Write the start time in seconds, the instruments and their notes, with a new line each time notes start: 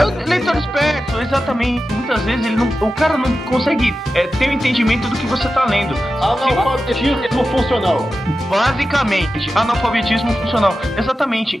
0.00 fingered electric bass A#1, steel-string acoustic guitar A#3 D4 F4, muted clean electric guitar stroke, kick
0.26 fingered electric bass A#2, steel-string acoustic guitar A#3 D4 F4, closed hi-hat, shekere
0.39 steel-string acoustic guitar D4 F4, clean electric guitar A#4, cross-stick, high conga
0.53 fingered electric bass A#1, clean electric guitar G4, kick, shekere
0.81 fingered electric bass D2, steel-string acoustic guitar A#3 D4, clean electric guitar F4, muted steel-string acoustic guitar stroke, cross-stick, closed hi-hat, low conga, shekere
0.96 clean electric guitar G4
1.08 fingered electric bass F1, steel-string acoustic guitar F3 A3 C4 G4, clean electric guitar F5, kick, cross-stick, shekere
1.21 fingered electric bass F1, steel-string acoustic guitar A3 C4, muted steel-string acoustic guitar stroke
1.34 steel-string acoustic guitar F3 A3 C4 G4, clean electric guitar E5, closed hi-hat, high conga, low conga, shekere
1.50 high conga
1.63 kick, cross-stick, shekere
1.76 fingered electric bass A#1, clean electric guitar D5
1.89 steel-string acoustic guitar F3 A3 C4 G4, clean electric guitar C5, closed hi-hat, low conga, shekere
2.04 clean electric guitar A4
2.16 fingered electric bass C2, steel-string acoustic guitar E3 C4 E4 G4, clean electric guitar C5, kick, cross-stick, shekere
2.30 clean electric guitar A#4
2.43 steel-string acoustic guitar E3 C4 E4 G4, closed hi-hat, shekere
2.57 fingered electric bass C2, steel-string acoustic guitar E4 G4, clean electric guitar A4, cross-stick, high conga
2.62 steel-string acoustic guitar C4
2.70 clean electric guitar G4, kick, shekere
2.96 fingered electric bass E2, steel-string acoustic guitar E3 C4 E4, clean electric guitar A4, cross-stick, closed hi-hat, low conga, shekere
3.00 steel-string acoustic guitar G4
3.10 clean electric guitar G4
3.24 fingered electric bass F2, steel-string acoustic guitar F3 A3 C4 G4, clean electric guitar F4, kick, cross-stick, shekere
3.39 steel-string acoustic guitar C4 G4
3.43 steel-string acoustic guitar A3
3.51 fingered electric bass F2, steel-string acoustic guitar F3 A3 C4, clean electric guitar A4, closed hi-hat, high conga, low conga, shekere
3.56 steel-string acoustic guitar G4
3.66 high conga
3.79 fingered electric bass F2, clean electric guitar G4, kick, cross-stick, shekere
4.05 fingered electric bass C2, steel-string acoustic guitar F3 A3 C4, clean electric guitar C5, closed hi-hat, low conga, shekere
4.10 steel-string acoustic guitar G4
4.32 fingered electric bass A#1, steel-string acoustic guitar F3 A#3 D4 F4, clean electric guitar A4, kick, snare, high conga, shekere
4.60 fingered electric bass A#2, steel-string acoustic guitar F3 A#3 D4 F4, snare, low conga, shekere
4.74 steel-string acoustic guitar A#3 D4, clean electric guitar A#4, high conga
4.86 fingered electric bass G1, clean electric guitar G4, kick, snare, shekere
5.02 snare, high conga
5.14 fingered electric bass F1, steel-string acoustic guitar F3 A#3 D4 F4, clean electric guitar F4, snare, shekere
5.28 clean electric guitar G4, snare
5.41 fingered electric bass F1, steel-string acoustic guitar F3 A3 C4 G4, trombone C4, clean electric guitar C5 F5, kick, cross-stick, crash, shekere
5.68 fingered electric bass D2, steel-string acoustic guitar F3 A3 C4 G4, clean electric guitar A4, closed hi-hat, high conga, low conga, shekere
5.82 steel-string acoustic guitar C4 G4, closed hi-hat
5.86 steel-string acoustic guitar A3
5.93 fingered electric bass F1, trombone A3, clean electric guitar G4 D5, kick, cross-stick, closed hi-hat, shekere
6.09 fingered electric bass B1, clean electric guitar A4
6.22 steel-string acoustic guitar F3, closed hi-hat, low conga, shekere
6.26 steel-string acoustic guitar A3 C4 G4
6.37 clean electric guitar C5, closed hi-hat
6.44 trombone G3, clean electric guitar C5
6.50 fingered electric bass C2, steel-string acoustic guitar E3 C4, clean electric guitar A4, kick, cross-stick, closed hi-hat, low conga, shekere
6.54 steel-string acoustic guitar E4 G4
6.64 fingered electric bass C2
6.77 clean electric guitar A#4, closed hi-hat, high conga, shekere
6.92 steel-string acoustic guitar C4 E4 G4, cross-stick, closed hi-hat
6.99 trombone G3, clean electric guitar A#4
7.04 clean electric guitar A4, kick, closed hi-hat, shekere
7.19 clean electric guitar A4
7.27 fingered electric bass C2, trombone F3, clean electric guitar A4, cross-stick, closed hi-hat
7.31 steel-string acoustic guitar E3 C4 E4 G4, low conga, shekere
7.44 clean electric guitar G4, closed hi-hat
7.57 fingered electric bass F2, steel-string acoustic guitar F3 A3 C4 G4, clean electric guitar G4, kick, cross-stick, closed hi-hat, shekere
7.85 fingered electric bass A2, steel-string acoustic guitar F3 A3 G4, clean electric guitar A4, closed hi-hat, high conga, low conga, shekere
7.98 steel-string acoustic guitar A3 C4 G4, closed hi-hat
8.11 fingered electric bass C2, clean electric guitar G4, kick, cross-stick, closed hi-hat, shekere
8.25 fingered electric bass F2, clean electric guitar A4
8.38 steel-string acoustic guitar F3 A3 C4 G4, closed hi-hat, low conga, shekere
8.53 clean electric guitar G4, closed hi-hat
8.65 fingered electric bass A#1, steel-string acoustic guitar F4, clean electric guitar A4, muted steel-string acoustic guitar stroke, kick, cross-stick, closed hi-hat, low conga, shekere
8.80 fingered electric bass F2
8.93 fingered electric bass A#1, clean electric guitar A#4, closed hi-hat, high conga, shekere
9.07 steel-string acoustic guitar D4 F4, cross-stick, closed hi-hat
9.20 fingered electric bass G1, clean electric guitar G4, kick, closed hi-hat, shekere
9.35 clean electric guitar F4
9.47 steel-string acoustic guitar A#3 D4, cross-stick, closed hi-hat, shekere
9.52 steel-string acoustic guitar F4
9.62 clean electric guitar A4, closed hi-hat, high conga
9.74 fingered electric bass F1, steel-string acoustic guitar F3 A3, trombone C4, clean electric guitar C5 F5, kick, cross-stick, closed hi-hat, shekere
9.78 steel-string acoustic guitar C4 G4
10.02 fingered electric bass D2, steel-string acoustic guitar F3 C4, clean electric guitar A4, closed hi-hat, high conga, low conga, shekere
10.06 steel-string acoustic guitar G4
10.14 steel-string acoustic guitar A3 C4 G4, closed hi-hat
10.27 fingered electric bass F1, trombone A3, clean electric guitar F4 D5, kick, cross-stick, closed hi-hat, shekere
10.42 fingered electric bass F1, clean electric guitar A4
10.56 steel-string acoustic guitar F3 A3 C4, muted steel-string acoustic guitar stroke, closed hi-hat, low conga, shekere
10.70 clean electric guitar C5, closed hi-hat
10.82 fingered electric bass C2, steel-string acoustic guitar E3 C4 E4 G4, trombone G3, clean electric guitar C5, muted clean electric guitar stroke, kick, cross-stick, closed hi-hat, low conga, shekere
10.97 fingered electric bass C2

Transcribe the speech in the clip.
é o leitor esperto, exatamente. Muitas vezes ele não, o cara não consegue é, ter o entendimento do que você tá lendo. Analfabetismo funcional. Basicamente, analfabetismo funcional. Exatamente.